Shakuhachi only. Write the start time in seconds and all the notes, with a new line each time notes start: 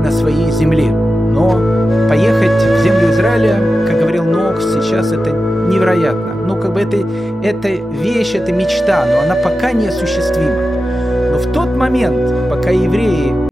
1.49 A4 B4
1.88 C#5
3.48 B4 C#5
4.32 G#4
4.48 A4
5.13 G#4
5.30 A4
7.95 B4
8.34 C#5
8.49 D5
9.97 C5
10.12 C#5
10.73 C#5
10.79 B4
11.61 B4